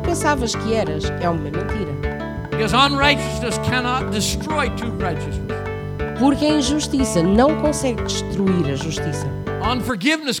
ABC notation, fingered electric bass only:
X:1
M:12/8
L:1/16
Q:3/8=121
K:Glyd
V:1 name="Fingered electric bass" clef=bass
G,,,4 D,, z G,,,4 G,,,2 G,,,6 G,,,4 G,,,2 | D,,4 A,,, z D,,4 D,,2 D,,6 D,,4 D,,2 | G,,,4 D,, z G,,,4 G,,,2 G,,,6 G,,,4 G,,,2 | D,,4 A,,, z D,,4 D,,2 D,,6 D,,4 D,,2 |
G,,,4 D,, z G,,,4 G,,,2 G,,,6 G,,,4 G,,,2 |]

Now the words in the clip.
pensavas que eras é uma mentira. Because unrighteousness cannot destroy true righteousness. Porque a injustiça não consegue destruir a justiça. Unforgiveness